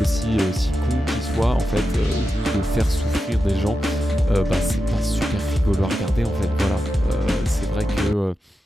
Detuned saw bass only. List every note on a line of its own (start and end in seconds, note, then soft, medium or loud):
0.05 0.38 D2 loud
0.56 0.89 D2 loud
0.91 1.76 D2 loud
2.46 2.62 D2 loud
2.63 2.79 D#1 medium
2.80 3.13 D2 loud
3.32 3.65 D2 loud
3.67 4.51 D2 loud
5.22 5.55 D2 loud
5.56 5.89 D2 loud
6.08 6.41 D2 loud
6.43 7.27 D2 loud
7.46 7.62 D2 loud
7.63 7.96 A1 loud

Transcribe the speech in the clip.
aussi euh, aussi con qu'il soit en fait euh, juste de faire souffrir des gens euh, bah c'est pas super rigolo à regarder en fait voilà c'est vrai que